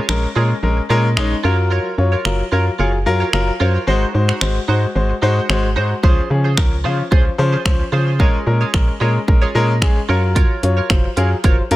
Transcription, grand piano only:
0.09 G#3 C#4 A#4
0.36 G#3 C#4 A#4
0.63 G#3 C#4 A#4
0.90 G#3 C#4 A#4
1.17 G#3 C#4 D#4
1.44 F#3 F4 A#4
1.98 F#3 F4 C#5
2.25 F#3 F4 A#4
2.52 F#3 F4 A#4
2.79 F#3 F4 G#4
3.06 F#3 F4 A#4
3.33 F#3 F4 A#4
3.60 F#3 F4 C5
3.87 G#3 F#4 C5
4.14 G#3 F#4 C5
4.41 G#3 F#4 C5
4.68 G#3 F#4 C5
4.95 G#3 F#4 C5
5.22 G#3 F#4 C5
5.49 G#3 F#4 C5
5.76 G#3 F#4 C5
6.03 F3 C#4 C5
6.30 F3 C#4 G#4
6.57 F3 C#4 A#4
6.85 F3 C#4 F4
7.11 F3 C#4 C5
7.38 F3 C#4 C5
7.65 F3 C#4 C5
7.93 F3 C#4 C5
8.20 G#3 C#4 A#4
8.46 G#3 C#4 A#4
8.74 G#3 C#4 A#4
9.01 G#3 C#4 A#4
9.28 G#3 C#4 A#4
9.55 G#3 C#4 A#4
9.82 G#3 C#4 G#4
10.09 F#3 F4 A#4
10.63 F#3 F4 C#5
10.90 F#3 F4 C5
11.17 F#3 F4 G#4
11.44 F#3 F4 C5
11.71 F#3 F4 A#4

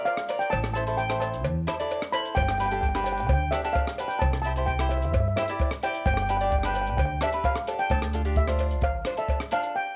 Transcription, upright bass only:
0.53 A1
1.46 E2
2.37 G1
3.30 D2
4.22 C2
5.14 G2
6.06 G1
6.98 D2
7.91 D2
8.82 A1

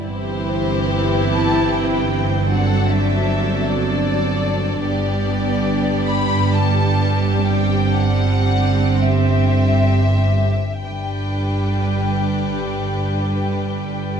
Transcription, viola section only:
0.06 E3 C4
2.52 F#3
4.86 G3 B3
7.47 C4
10.84 G3 D4

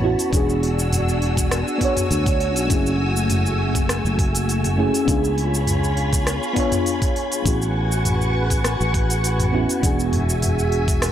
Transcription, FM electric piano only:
0.01 B3 C#4 E4 F#4
0.30 B3 D4
0.34 F#4 G#4
1.78 B3 D4
1.82 F#4 C#5
2.67 A3 C#4
2.71 E4 G#4
4.77 A3 C#4 E4 G#4
5.05 B3 D4
5.09 F4 G#4
6.53 B3 D4
6.58 F4 C#5
7.42 B3 C#4
7.47 E4 F#4
9.52 B3 C#4 E4 F#4
9.80 B3 D4
9.84 F#4 G#4

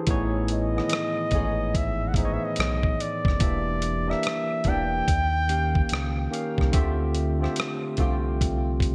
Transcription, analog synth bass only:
0.08 A1
1.33 G#1
2.59 B1
3.26 F#1
3.41 E1
4.66 E1
5.09 D#2
5.92 C#2
6.59 C2
6.75 D2
7.99 C2

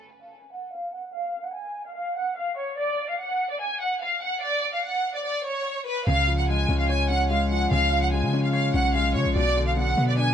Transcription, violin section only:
Already playing: G#5
0.21 F5
0.32 G#5
0.52 F#5
0.73 F5
0.93 F#5
1.14 F5
1.45 F#5
1.55 G#5
1.86 F5
1.96 F5
2.17 F#5
2.37 F5
2.58 C#5
2.78 D5
3.09 F5
3.19 F#5
3.50 D5
3.60 G#5
3.81 F#5
4.02 F5
4.22 F#5
4.43 D5
4.73 F5
4.84 F#5
5.14 D5
5.25 D5
5.45 C#5
5.87 B4
6.07 F5
6.38 F#5
6.48 G#5
6.79 F5
6.89 G#5
7.10 F#5
7.30 F5
7.51 F#5
7.71 F5
8.02 F#5
8.12 G#5
8.43 F5
8.54 F5
8.74 F#5
8.95 F5
9.15 C#5
9.36 D5
9.67 F5
9.77 F#5
10.08 D5
10.18 G#5

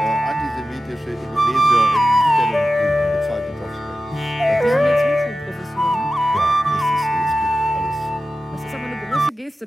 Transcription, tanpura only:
Already playing: D2 A2 D3
0.37 D2
1.01 A2
1.62 D3
2.24 D3
2.86 D2
3.48 A2
4.11 D3
4.72 D3
5.41 A2
6.03 D3
6.65 D3
7.27 D2
7.89 A2
8.51 D3
9.13 D3

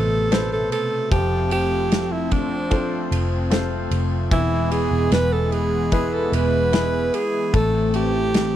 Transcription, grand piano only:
Already playing: A3 A4 B4 C5
0.31 A4 B4 C5
1.11 F3
2.70 F4 A4 C5
3.50 F4 A4 C5
4.31 E3
5.92 E4 G#4 B4
6.73 E4 G#4 B4
7.53 A3

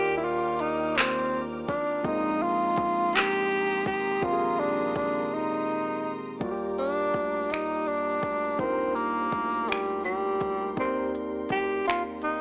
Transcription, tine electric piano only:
Already playing: D#3 A#3 F4 A#4 D5
2.03 A#2 A#3 C4
2.07 G#3 D#4
4.21 A#2 A#3 C4
4.25 D#3 G4
4.33 G#4
6.40 G3 A#3 F4 D5
6.44 F#4
6.51 G4
8.58 A#3 D4 D#4
8.62 F4 A#4
10.76 C4 D#4 G4 D5
10.81 A#4

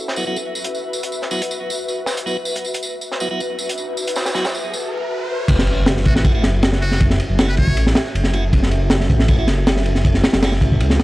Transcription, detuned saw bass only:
5.48 F#1
5.78 F#1
6.06 A1
6.44 F#1
7.30 F#1
7.58 A1
8.15 F#1
8.53 F#1
8.81 F#1
9.10 A1
9.48 F#1
10.33 F#1
10.61 A1
10.81 C#2

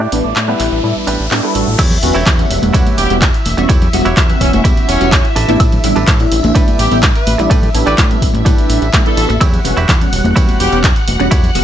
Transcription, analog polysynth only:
0.12 G3 B3 D4 E4
0.48 G3 B3 D4 E4
0.83 G3 B3 D4 E4
1.31 G3 B3 D4 G4
1.43 G3 B3 D4 E4
1.55 G3 B3 D4 F#4
2.02 G3 B3 C#4 F#4
2.39 G3 B3 C#4 F#5
2.74 G3 B3 C#4 F#5
3.10 G3 B3 C#4 F#4
3.58 G3 B3 C#4 F#4
3.93 G3 B3 C#4 F#4
4.29 G3 B3 C#4 F#5
4.64 G3 B3 C#4 F#5
5.00 G3 B3 C#4 F#4
5.48 G3 B3 D4 E4
5.84 G3 B3 D4 E4
6.20 G3 B3 D4 E4
6.55 G3 B3 D4 E4
6.91 G3 B3 D4 E4
7.39 G3 B3 D4 E4
7.74 G3 B3 D4 E4
8.10 G3 B3 D4 E4
8.46 G3 B3 D4 E4
8.93 G3 B3 D4 G4
9.05 G3 B3 D4 E4
9.17 G3 B3 D4 F#4
9.64 G3 B3 C#4 F#4
10.01 G3 B3 C#4 F#5
10.36 G3 B3 C#4 F#5
10.72 G3 B3 C#4 F#4
11.20 G3 B3 C#4 F#4
11.55 G3 B3 C#4 F#4

